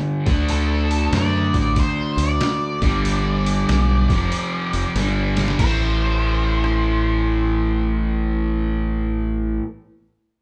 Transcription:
0.00 0.25 G2 medium
0.00 0.25 D3 medium
0.00 0.27 G3 medium
0.26 1.09 D2 medium
0.26 2.79 D3 medium
0.26 2.80 A3 medium
0.26 2.81 D4 medium
0.26 kick loud
0.26 open hi-hat soft
0.49 1.16 A4 medium
0.49 open hi-hat medium
0.91 open hi-hat soft
1.12 1.50 F#2 medium
1.12 1.80 D5 loud
1.12 snare medium
1.12 open hi-hat medium
1.54 1.75 A1 medium
1.54 kick medium
1.54 open hi-hat soft
1.76 2.21 C5 medium
1.76 kick medium
1.76 open hi-hat medium
2.17 2.38 D2 medium
2.17 4.92 D5 medium
2.17 open hi-hat medium
2.41 snare loud
2.41 open hi-hat medium
2.82 3.64 G1 medium
2.82 4.07 G2 medium
2.82 4.08 D3 medium
2.82 4.09 G3 medium
2.82 kick loud
2.82 open hi-hat soft
3.05 open hi-hat medium
3.46 open hi-hat soft
3.69 4.06 B1 medium
3.69 snare medium
3.69 open hi-hat medium
4.09 4.30 F1 medium
4.09 4.94 F2 medium
4.09 4.95 C3 medium
4.09 kick medium
4.09 open hi-hat soft
4.14 4.96 F3 loud
4.32 open hi-hat medium
4.73 4.83 F1 medium
4.73 open hi-hat soft
4.95 5.55 G1 medium
4.95 5.58 G2 medium
4.95 5.59 D3 medium
4.95 snare medium
4.95 open hi-hat medium
5.00 5.60 G3 medium
5.37 snare medium
5.37 open hi-hat soft
5.48 snare medium
5.59 9.59 A1 medium
5.59 9.63 A2 medium
5.59 9.64 E3 medium
5.59 8.89 C5 medium
5.59 kick loud
5.59 crash medium
5.63 9.65 A3 medium
6.64 cross-stick medium

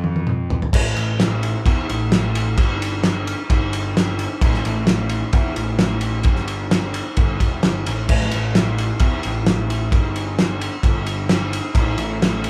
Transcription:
0.00 0.57 F2 loud
0.00 high tom medium
0.16 high tom medium
0.27 mid tom medium
0.50 floor tom loud
0.62 floor tom medium
0.73 0.92 A1 loud
0.73 kick loud
0.73 crash loud
0.96 1.54 A1 loud
0.96 ride medium
1.20 snare loud
1.20 ride loud
1.43 ride medium
1.66 1.85 E2 medium
1.66 kick loud
1.66 ride loud
1.89 2.58 A1 loud
1.89 ride medium
2.12 snare loud
2.12 ride loud
2.35 ride medium
2.58 3.34 G1 loud
2.58 kick loud
2.58 ride loud
2.82 ride medium
3.03 snare loud
3.03 ride loud
3.27 ride medium
3.50 4.26 G1 medium
3.50 kick loud
3.50 ride loud
3.73 ride medium
3.97 snare loud
3.97 ride loud
4.19 ride medium
4.41 4.61 A1 loud
4.41 kick loud
4.41 ride loud
4.54 snare soft
4.65 5.22 A1 loud
4.65 ride medium
4.87 snare loud
4.87 ride loud
5.09 ride medium
5.33 5.52 E2 loud
5.33 kick loud
5.33 ride loud
5.56 6.25 A1 loud
5.56 ride medium
5.79 snare loud
5.79 ride loud
6.01 ride medium
6.23 7.01 G1 loud
6.23 kick loud
6.23 ride loud
6.36 snare soft
6.48 ride medium
6.71 snare loud
6.71 ride loud
6.94 ride medium
7.17 7.36 G1 loud
7.17 kick loud
7.17 ride loud
7.40 7.61 E1 medium
7.40 kick medium
7.40 ride medium
7.63 7.84 G1 medium
7.63 snare loud
7.63 ride loud
7.86 8.08 A1 medium
7.86 ride medium
8.09 8.28 A1 loud
8.09 kick loud
8.09 crash loud
8.21 snare soft
8.31 8.90 A1 loud
8.31 ride medium
8.55 snare loud
8.55 ride loud
8.78 ride medium
9.00 9.19 E2 loud
9.00 kick loud
9.00 ride loud
9.23 9.92 A1 loud
9.23 ride medium
9.46 snare loud
9.46 ride loud
9.70 ride medium
9.92 10.68 G1 loud
9.92 kick loud
9.92 ride loud
10.16 ride medium
10.39 snare loud
10.39 ride loud
10.61 ride medium
10.83 11.60 G1 medium
10.83 kick loud
10.83 ride loud
11.06 ride medium
11.29 snare loud
11.29 ride loud
11.53 ride medium
11.75 11.94 A1 loud
11.75 kick loud
11.75 ride loud
11.98 12.50 A1 loud
11.98 ride medium
12.22 snare loud
12.22 ride loud
12.44 ride medium

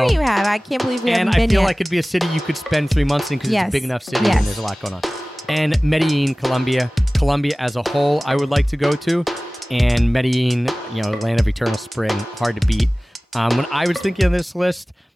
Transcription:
0.09 kick loud
0.09 closed hi-hat medium
0.27 closed hi-hat medium
0.37 snare soft
0.44 closed hi-hat medium
0.80 snare loud
0.80 closed hi-hat medium
0.97 closed hi-hat medium
1.15 closed hi-hat medium
1.32 kick loud
1.32 closed hi-hat medium
1.50 kick loud
1.50 closed hi-hat medium
1.68 closed hi-hat medium
1.86 closed hi-hat medium
2.03 open hi-hat medium
2.21 snare loud
2.21 closed hi-hat medium
2.39 closed hi-hat medium
2.56 closed hi-hat medium
2.66 cross-stick medium
2.74 closed hi-hat medium
2.91 kick loud
2.91 closed hi-hat medium
3.09 closed hi-hat medium
3.19 snare soft
3.27 closed hi-hat medium
3.45 open hi-hat medium
4.07 high tom medium
4.15 snare medium
4.25 snare medium
4.33 kick loud
4.33 closed hi-hat medium
4.33 crash loud
4.68 closed hi-hat medium
4.86 open hi-hat medium
5.03 snare loud
5.03 closed hi-hat medium
5.06 closed hi-hat medium
5.08 closed hi-hat medium
5.11 closed hi-hat soft
5.13 closed hi-hat soft
5.15 closed hi-hat soft
5.17 closed hi-hat soft
5.19 closed hi-hat soft
5.39 closed hi-hat medium
5.49 cross-stick medium
5.56 closed hi-hat soft
5.74 kick loud
5.74 closed hi-hat medium
6.01 snare soft
6.09 closed hi-hat medium
6.27 open hi-hat medium
6.45 snare loud
6.45 closed hi-hat medium
6.54 open hi-hat medium
6.72 open hi-hat soft
6.80 closed hi-hat medium
6.97 kick loud
6.97 closed hi-hat soft
7.07 open hi-hat medium
7.15 kick loud
7.15 closed hi-hat medium
7.51 closed hi-hat medium
7.68 open hi-hat medium
7.86 snare loud
7.86 closed hi-hat medium
8.21 closed hi-hat medium
8.31 cross-stick medium
8.39 closed hi-hat soft
8.56 kick loud
8.56 closed hi-hat medium
8.84 cross-stick soft
8.84 snare soft
8.92 closed hi-hat medium
9.09 open hi-hat medium
9.27 snare loud
9.27 closed hi-hat medium
9.37 open hi-hat medium
9.54 open hi-hat soft
9.62 closed hi-hat medium
9.80 kick loud
9.80 closed hi-hat soft
9.90 open hi-hat medium
9.97 kick loud
9.97 closed hi-hat medium
10.33 closed hi-hat medium
10.50 open hi-hat medium
10.68 snare loud
10.68 closed hi-hat medium
11.03 closed hi-hat medium
11.13 cross-stick medium
11.21 closed hi-hat soft
11.38 kick loud
11.38 closed hi-hat medium
11.66 snare soft
11.74 closed hi-hat medium
11.92 open hi-hat medium
12.09 snare loud
12.09 closed hi-hat medium
12.19 open hi-hat medium
12.37 open hi-hat soft
12.45 closed hi-hat medium
12.62 kick loud
12.62 closed hi-hat soft
12.72 open hi-hat medium
12.80 kick loud
12.80 closed hi-hat medium
13.15 closed hi-hat medium
13.33 open hi-hat medium
13.51 snare loud
13.51 closed hi-hat medium
13.86 closed hi-hat medium
13.96 cross-stick medium
14.03 closed hi-hat soft
14.21 kick loud
14.21 closed hi-hat medium
14.39 closed hi-hat soft

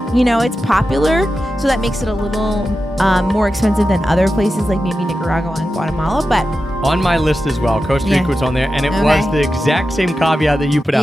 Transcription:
0.00 2.62 G3 medium
0.00 3.15 A#3 medium
0.00 0.71 C4 medium
0.00 2.62 D4 medium
0.00 0.95 D#4 medium
0.00 1.04 G4 medium
0.00 0.97 A#4 medium
0.00 2.62 A#4 medium
0.00 1.36 C5 medium
0.07 2.63 A#3 medium
0.07 2.63 F4 medium
0.07 kick loud
0.07 shaker soft
0.40 open hi-hat medium
0.40 high conga medium
0.40 shaker medium
0.57 high bongo medium
0.57 high conga soft
0.57 shaker soft
0.72 1.63 G1 medium
0.72 1.21 C4 medium
0.72 kick loud
0.72 cross-stick medium
0.72 shaker soft
0.89 1.68 D4 loud
0.89 high bongo medium
1.04 2.33 G4 medium
1.04 open hi-hat medium
1.04 shaker medium
1.21 2.97 C4 loud
1.21 high conga medium
1.21 shaker soft
1.36 3.94 C5 medium
1.36 kick loud
1.36 shaker soft
1.69 2.60 D1 loud
1.69 2.18 D4 medium
1.69 open hi-hat medium
1.69 shaker medium
1.86 low conga loud
1.86 shaker soft
2.01 kick loud
2.01 shaker soft
2.18 3.68 D4 loud
2.18 high bongo soft
2.33 3.79 G4 medium
2.33 cross-stick medium
2.33 open hi-hat medium
2.33 high bongo medium
2.33 shaker medium
2.51 shaker soft
2.65 3.25 F1 medium
2.65 10.36 D#3 medium
2.65 5.21 G#3 medium
2.65 5.21 C4 medium
2.65 7.78 F4 medium
2.65 kick loud
2.65 shaker soft
2.98 4.59 C4 medium
2.98 open hi-hat medium
2.98 high conga medium
2.98 shaker medium
3.15 4.44 A#3 medium
3.15 high bongo soft
3.15 high conga soft
3.15 shaker soft
3.30 4.28 C2 medium
3.30 6.13 A#4 medium
3.30 kick loud
3.30 cross-stick medium
3.30 shaker soft
3.47 high bongo soft
3.62 6.12 D#4 medium
3.62 open hi-hat medium
3.62 shaker medium
3.80 4.26 G4 medium
3.80 shaker soft
3.94 6.53 C5 medium
3.94 kick loud
3.94 shaker soft
4.12 high bongo medium
4.27 4.40 G#1 medium
4.27 4.91 G4 medium
4.27 open hi-hat medium
4.27 shaker medium
4.44 6.85 A#3 medium
4.44 high bongo medium
4.44 shaker soft
4.59 5.88 C4 medium
4.59 kick loud
4.59 shaker soft
4.91 6.20 G4 medium
4.91 cross-stick medium
4.91 open hi-hat medium
4.91 shaker medium
5.09 high bongo medium
5.09 high conga medium
5.09 shaker soft
5.23 10.83 A#3 medium
5.23 10.83 D4 medium
5.23 10.83 G4 medium
5.23 kick loud
5.23 shaker soft
5.56 open hi-hat medium
5.56 high conga medium
5.56 shaker medium
5.73 high bongo medium
5.73 high conga soft
5.73 shaker soft
5.88 6.79 D#1 medium
5.88 6.38 C4 medium
5.88 kick loud
5.88 cross-stick medium
5.88 shaker soft
6.06 8.85 D4 loud
6.06 high bongo medium
6.20 8.96 G4 medium
6.20 open hi-hat medium
6.20 shaker medium
6.38 8.14 C4 loud
6.38 high conga medium
6.38 shaker soft
6.53 7.17 C5 loud
6.53 kick loud
6.53 shaker soft
6.85 6.99 A#1 medium
6.85 8.31 A#3 loud
6.85 open hi-hat medium
6.85 shaker medium
7.02 7.44 D#1 medium
7.02 8.46 A#4 medium
7.02 low conga loud
7.02 shaker soft
7.17 9.10 C5 medium
7.17 kick loud
7.17 shaker soft
7.35 high bongo soft
7.49 7.75 A#1 loud
7.49 cross-stick medium
7.49 open hi-hat medium
7.49 high bongo medium
7.49 shaker medium
7.67 shaker soft
7.82 8.41 C2 loud
7.82 10.37 C4 medium
7.82 kick loud
7.82 shaker soft
8.14 9.75 C4 medium
8.14 open hi-hat medium
8.14 high conga medium
8.14 shaker medium
8.31 9.60 A#3 medium
8.31 high bongo medium
8.31 high conga soft
8.31 shaker soft
8.46 9.45 G1 medium
8.46 10.83 A#4 medium
8.46 kick loud
8.46 cross-stick medium
8.46 shaker soft
8.64 high bongo soft
8.78 10.83 D#4 medium
8.78 open hi-hat medium
8.78 shaker medium
8.96 9.42 G4 medium
8.96 shaker soft
9.11 10.83 C5 medium
9.11 kick loud
9.11 shaker soft
9.29 high bongo medium
9.43 9.57 D#2 medium
9.43 10.07 G4 medium
9.43 open hi-hat medium
9.43 shaker medium
9.60 10.83 A#3 medium
9.60 high bongo soft
9.60 shaker soft
9.75 10.83 C4 medium
9.75 kick loud
9.75 shaker soft
10.07 10.83 G4 medium
10.07 cross-stick medium
10.07 open hi-hat medium
10.07 shaker medium
10.24 high bongo medium
10.24 high conga medium
10.24 shaker soft
10.40 10.83 F3 medium
10.40 10.83 G3 medium
10.40 kick loud
10.40 shaker soft
10.72 open hi-hat medium
10.72 high conga medium
10.72 shaker medium

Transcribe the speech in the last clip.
You know, it's popular, so that makes it a little um, more expensive than other places like maybe Nicaragua and Guatemala. But On my list as well, Costa Yeah. Rica was on there, and it Okay. was the exact same caveat that you put out.